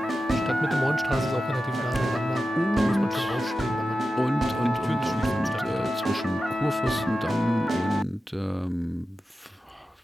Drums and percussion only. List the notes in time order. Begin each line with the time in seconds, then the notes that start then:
0.09 snare
0.29 concert bass drum, snare
0.71 snare
1.12 concert bass drum, snare
1.53 snare
1.73 snare
1.94 concert bass drum, snare
2.35 snare
2.77 concert bass drum, snare
3.18 snare
3.38 snare
3.59 concert bass drum, snare
4.00 snare
4.41 concert bass drum, snare
4.82 snare
5.03 snare
5.23 concert bass drum, snare
5.44 snare
5.65 snare
5.84 snare
6.05 snare
6.26 snare
6.87 concert bass drum, snare
7.29 snare
7.70 snare
7.90 snare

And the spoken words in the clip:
Stadtmitte Mohrenstraße ist auch relativ nah beieinander. da muss man Und- schon ausstehen, wenn man Und, und, und, und, und äh, mit- zwischen Kurfürstendamm und ähm,